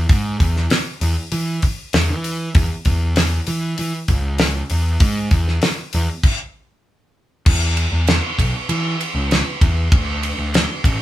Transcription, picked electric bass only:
0.09 0.36 G#2 medium
0.40 0.66 E2 medium
1.01 1.15 E2 medium
1.32 1.58 E3 loud
1.94 2.11 E2 medium
2.09 2.48 E3 medium
2.55 2.68 E2 loud
2.86 3.38 E2 medium
3.48 3.74 E3 medium
3.79 3.92 E3 medium
4.09 4.61 C#2 medium
4.70 4.96 E2 medium
5.01 5.27 G#2 loud
5.31 5.57 E2 medium
5.94 6.07 E2 loud
7.46 7.85 E2 medium
7.92 8.18 E2 medium
8.39 8.52 B1 medium
8.69 8.95 E3 loud
9.14 9.41 C#2 medium
9.61 9.87 E2 medium
9.92 10.31 D2 medium
10.38 10.64 D2 medium
10.84 10.97 A1 medium

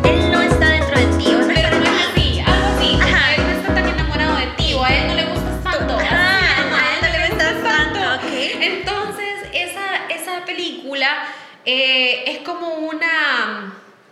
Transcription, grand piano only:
0.04 0.47 G#3 loud
0.04 0.47 B3 medium
0.04 0.47 C#4 medium
0.04 0.47 E4 loud
0.50 0.68 G#3 medium
0.50 0.68 B3 medium
0.50 0.68 C#4 medium
0.50 0.68 E4 medium
0.95 1.14 G#3 medium
0.95 1.14 B3 medium
0.95 1.14 C#4 medium
0.95 1.14 E4 medium
1.25 1.44 G#3 medium
1.25 1.44 B3 medium
1.25 1.44 C#4 medium
1.25 1.44 E4 loud
1.72 1.89 G#3 medium
1.72 1.89 B3 medium
1.72 1.89 C#4 medium
1.72 1.89 E4 medium
2.47 2.89 F#3 medium
2.47 2.89 B3 medium
2.47 2.90 C#4 medium
2.47 2.90 D#4 loud
2.93 3.10 F#3 medium
2.93 3.10 B3 medium
2.93 3.10 C#4 medium
2.93 3.10 D#4 medium
3.38 3.56 F#3 medium
3.38 3.56 B3 medium
3.38 3.56 C#4 medium
3.38 3.56 D#4 medium
3.68 3.86 F#3 medium
3.68 3.86 B3 medium
3.68 3.87 C#4 medium
3.68 3.87 D#4 loud
4.14 4.31 F#3 medium
4.14 4.31 B3 medium
4.14 4.31 C#4 medium
4.14 4.32 D#4 medium
4.89 5.32 F#3 medium
4.89 5.32 B3 medium
4.89 5.32 C#4 medium
4.89 5.32 D#4 loud
5.36 5.53 F#3 medium
5.36 5.53 B3 medium
5.36 5.53 C#4 medium
5.36 5.53 D#4 medium
5.80 5.99 F#3 medium
5.80 5.99 B3 medium
5.80 5.99 C#4 medium
5.80 5.99 D#4 medium
6.10 6.29 F#3 medium
6.10 6.29 B3 medium
6.10 6.29 C#4 medium
6.10 6.29 D#4 loud
6.57 6.74 F#3 medium
6.57 6.74 B3 medium
6.57 6.74 C#4 medium
6.57 6.74 D#4 medium
7.31 7.74 G#3 medium
7.31 7.74 B3 medium
7.31 7.74 C#4 medium
7.31 7.74 E4 loud
7.78 7.95 G#3 medium
7.78 7.95 B3 medium
7.78 7.95 C#4 medium
7.78 7.95 E4 medium
8.22 8.41 G#3 medium
8.22 8.41 B3 medium
8.22 8.41 C#4 medium
8.22 8.41 E4 medium
8.53 8.71 G#3 medium
8.53 8.71 B3 medium
8.53 8.71 C#4 medium
8.53 8.72 E4 loud
8.99 9.16 G#3 medium
8.99 9.16 B3 medium
8.99 9.16 C#4 medium
8.99 9.16 E4 medium
9.74 10.17 G#3 medium
9.74 10.17 B3 medium
9.74 10.17 C#4 medium
9.74 10.17 E4 medium
10.20 10.37 G#3 medium
10.20 10.37 B3 medium
10.20 10.38 C#4 medium
10.20 10.38 E4 medium
10.65 10.83 G#3 medium
10.65 10.83 B3 medium
10.65 10.84 C#4 medium
10.65 10.84 E4 medium
10.95 11.14 G#3 medium
10.95 11.14 B3 medium
10.95 11.14 C#4 medium
10.95 11.14 E4 medium
11.42 11.59 G#3 medium
11.42 11.59 B3 medium
11.42 11.59 C#4 medium
11.42 11.59 E4 medium

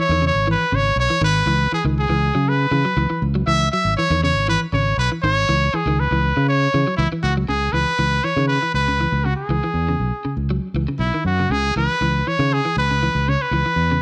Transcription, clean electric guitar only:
0.12 0.19 D#3 medium
0.22 0.39 C#3 medium
0.47 0.64 E3 medium
0.72 0.89 C#3 medium
1.10 1.18 E3 medium
1.22 1.39 D#3 medium
1.47 1.64 E3 medium
1.73 1.81 E3 medium
1.85 2.02 D#3 medium
2.10 2.27 E3 medium
2.35 2.52 F#3 medium
2.72 2.81 E3 medium
2.85 2.93 F#3 medium
2.97 3.06 E3 medium
3.10 3.27 E3 medium
3.35 3.43 F#3 medium
3.47 3.64 E3 medium
3.73 3.90 F#3 medium
3.99 4.07 E3 medium
4.11 4.19 D#3 medium
4.24 4.40 C#3 medium
4.48 4.65 E3 medium
4.74 4.90 C#3 medium
5.12 5.20 E3 medium
5.24 5.40 D#3 medium
5.49 5.65 E3 medium
5.74 5.82 E3 medium
5.87 6.04 D#3 medium
6.12 6.29 E3 medium
6.37 muted clean electric guitar stroke medium
6.74 6.83 E3 medium
6.87 6.95 F#3 medium
6.99 7.08 E3 medium
7.12 7.29 E3 medium
7.37 7.45 F#3 medium
7.49 7.66 C#3 medium
7.74 7.91 E3 medium
7.99 8.16 E3 medium
8.24 8.33 E3 medium
8.38 8.54 D#3 medium
8.62 8.79 E3 medium
8.88 8.96 C#3 medium
9.01 9.17 E3 medium
9.26 9.42 C#3 medium
9.50 9.59 E3 medium
9.64 9.80 E3 medium
9.89 10.05 C#3 medium
10.25 10.42 C#3 medium
10.50 10.67 F#3 medium
10.76 10.85 E3 medium
10.88 11.05 C#3 medium
11.14 11.31 D#3 medium
11.40 11.48 C#3 medium
11.52 11.68 C#3 medium
11.77 11.94 E3 medium
12.02 12.19 E3 medium
12.27 12.36 E3 medium
12.40 12.57 D#3 medium
12.65 12.82 E3 medium
12.91 12.99 C#3 medium
13.03 13.19 E3 medium
13.28 13.45 C#3 medium
13.53 13.61 E3 medium
13.66 13.82 E3 medium
13.92 14.01 C#3 medium

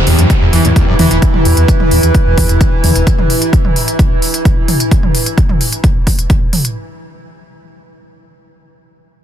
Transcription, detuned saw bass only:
0.07 0.14 E2 medium
0.19 0.26 E2 medium
0.42 0.49 E2 medium
0.53 0.60 E2 medium
0.65 0.72 E2 medium
0.99 1.07 E2 medium
1.11 1.18 E1 medium
1.45 1.53 E2 medium
1.57 1.64 E2 medium
1.91 1.99 E2 medium
2.03 2.10 E2 medium
2.26 2.33 E2 medium
2.38 2.45 E2 medium
2.49 2.57 E2 medium
2.84 2.91 E2 medium
2.96 3.03 E1 medium

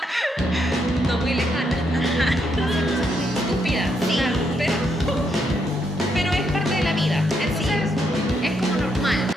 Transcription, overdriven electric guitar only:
0.37 0.54 B2 medium
0.37 0.54 F#3 medium
0.37 0.54 B3 medium
0.54 0.69 B2 medium
0.54 0.70 F#3 medium
0.54 0.71 B3 medium
0.71 0.88 B2 medium
0.71 0.88 F#3 medium
0.71 0.88 B3 medium
0.88 1.02 B2 medium
0.88 1.03 F#3 medium
0.88 1.05 B3 medium
1.04 1.20 B2 medium
1.04 1.20 F#3 medium
1.04 1.20 B3 medium
1.20 1.36 B2 medium
1.20 1.37 F#3 medium
1.20 1.38 B3 medium
1.37 1.55 B2 medium
1.37 1.54 F#3 medium
1.37 1.54 B3 medium
1.55 1.71 B2 medium
1.55 1.70 F#3 medium
1.55 2.86 B3 medium
1.71 1.88 E2 medium
1.71 1.88 B2 medium
1.71 1.87 E3 medium
1.88 2.03 E2 medium
1.88 2.04 B2 medium
1.88 2.05 E3 medium
2.04 2.21 E2 medium
2.04 2.20 B2 medium
2.04 2.19 E3 medium
2.21 2.35 E2 medium
2.21 2.37 B2 medium
2.21 2.37 E3 medium
2.36 2.52 E2 medium
2.36 2.52 B2 medium
2.36 2.51 E3 loud
2.52 2.68 E2 medium
2.52 2.68 B2 medium
2.52 2.69 E3 loud
2.69 2.85 E2 medium
2.69 2.84 B2 medium
2.69 2.85 E3 loud
2.85 3.01 B2 medium
2.85 3.01 F#3 medium
2.85 3.02 B3 medium
3.02 3.18 B2 medium
3.02 3.18 F#3 medium
3.02 3.18 B3 medium
3.19 3.34 B2 medium
3.19 3.34 F#3 medium
3.35 3.50 B2 medium
3.35 3.51 F#3 medium
3.52 3.66 B2 medium
3.52 3.66 F#3 medium
3.67 3.82 B2 medium
3.67 3.83 F#3 medium
3.85 4.00 B2 medium
3.85 4.00 F#3 medium
4.01 4.16 B2 medium
4.01 4.16 F#3 medium
4.18 4.33 B2 medium
4.18 4.33 F#3 medium
4.18 4.34 B3 medium
4.34 4.50 E2 medium
4.34 4.50 B2 medium
4.34 4.50 E3 medium
4.51 4.66 E2 medium
4.51 4.66 B2 medium
4.67 4.82 E2 medium
4.67 4.82 B2 medium
4.83 4.98 E2 medium
4.83 4.98 B2 medium
4.99 5.14 E2 medium
4.99 5.15 B2 medium
5.15 5.30 E2 medium
5.15 5.31 B2 medium
5.32 5.47 E2 medium
5.32 5.47 B2 medium
5.48 5.64 G2 medium
5.48 5.65 D3 medium
5.48 5.65 G3 medium
5.65 5.80 G2 medium
5.65 5.81 D3 medium
5.82 5.96 G2 medium
5.82 5.97 D3 medium
5.97 6.13 G2 medium
5.97 6.13 D3 medium
6.15 6.30 G2 medium
6.15 6.30 D3 medium
6.31 6.46 G2 medium
6.31 6.46 D3 medium
6.47 6.63 G2 medium
6.47 6.63 D3 medium
6.65 6.80 G2 medium
6.65 6.80 D3 medium
6.80 6.96 G#2 medium
6.80 6.97 D#3 medium
6.80 6.97 G#3 medium
6.98 7.13 G#2 medium
6.98 7.13 D#3 medium
7.14 7.29 G#2 medium
7.14 7.29 D#3 medium
7.30 7.45 G#2 medium
7.30 7.46 D#3 medium
7.47 7.62 G#2 medium
7.47 7.62 D#3 medium
7.63 7.78 G#2 medium
7.63 7.78 D#3 medium
7.79 7.94 G#2 medium
7.79 7.95 D#3 medium
7.97 8.10 G#2 medium
7.97 8.11 D#3 medium
8.11 8.28 G#2 medium
8.11 8.27 D#3 medium
8.11 8.28 G#3 medium
8.28 8.44 B2 medium
8.28 8.45 F#3 medium
8.28 8.45 B3 medium
8.45 8.60 B2 medium
8.45 8.61 F#3 medium
8.62 8.77 B2 medium
8.62 8.77 F#3 medium
8.79 8.94 B2 medium
8.79 8.94 F#3 medium
8.95 9.10 B2 medium
8.95 9.10 F#3 medium
9.12 9.27 B2 medium
9.12 9.27 F#3 medium
9.29 9.33 B2 medium
9.29 9.33 F#3 medium

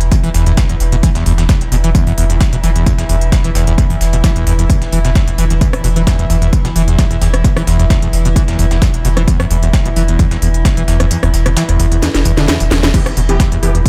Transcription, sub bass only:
0.01 0.11 E1 medium
0.24 0.34 E1 medium
0.35 0.46 E1 loud
0.47 0.57 E1 medium
0.70 0.80 E1 medium
0.80 0.92 E1 loud
0.92 1.03 E1 medium
1.15 1.26 E1 medium
1.26 1.38 E1 loud
1.38 1.49 E1 medium
1.61 1.71 E1 medium
1.72 1.83 E1 loud
1.84 1.95 E1 medium
2.07 2.17 E1 medium
2.18 2.29 E1 loud
2.30 2.40 E1 medium
2.53 2.63 E1 medium
2.64 2.75 E1 loud
2.76 2.86 E1 medium
2.98 3.09 E1 medium
3.09 3.21 E1 loud
3.21 3.32 E1 medium
3.44 3.55 E1 medium
3.55 3.67 E1 loud
3.67 3.78 E1 medium
3.90 4.00 E1 medium
4.01 4.12 E1 loud
4.13 4.24 E1 medium
4.36 4.46 E1 medium
4.47 4.58 E1 loud
4.59 4.69 E1 medium
4.82 4.92 E1 medium
4.93 5.04 E1 loud
5.05 5.15 E1 medium
5.28 5.38 E1 medium
5.38 5.50 E1 loud
5.50 5.61 E1 medium
5.73 5.84 E1 medium
5.84 5.96 E1 loud
5.96 6.07 E1 medium
6.19 6.29 E1 medium
6.30 6.41 E1 loud
6.42 6.53 E1 medium
6.65 6.75 E1 medium
6.76 6.87 E1 loud
6.88 6.98 E1 medium
7.11 7.21 E1 medium
7.22 7.33 E1 loud
7.34 7.44 E1 medium
7.56 7.67 E1 medium
7.67 7.79 E1 loud
7.79 7.90 E1 medium
8.02 8.13 E1 medium
8.13 8.25 E1 loud
8.25 8.36 E1 medium
8.48 8.58 E1 medium
8.59 8.70 E1 loud
8.71 8.82 E1 medium
8.94 9.04 E1 medium
9.05 9.16 E1 loud
9.17 9.27 E1 medium
9.40 9.50 E1 medium
9.51 9.62 E1 medium
9.63 9.73 E1 medium
9.85 9.96 E1 medium
9.96 10.08 E1 loud
10.08 10.19 E1 medium
10.31 10.41 E1 medium
10.42 10.54 E1 loud
10.54 10.65 E1 medium
10.77 10.87 E1 medium
10.88 10.99 E1 loud
11.00 11.11 E1 medium
11.23 11.33 E1 medium
11.34 11.45 E1 loud
11.46 11.56 E1 medium
11.69 11.79 E1 medium
11.79 11.91 E1 loud
11.92 12.02 E1 medium
12.14 12.25 E1 medium
12.25 12.37 E1 loud
12.37 12.48 E1 medium
12.60 12.71 E1 medium
12.71 12.83 E1 loud
12.83 12.94 E1 medium
13.06 13.16 E1 medium
13.17 13.28 E1 loud
13.29 13.40 E1 medium
13.52 13.62 E1 medium
13.63 13.74 E1 loud
13.75 13.85 E1 medium

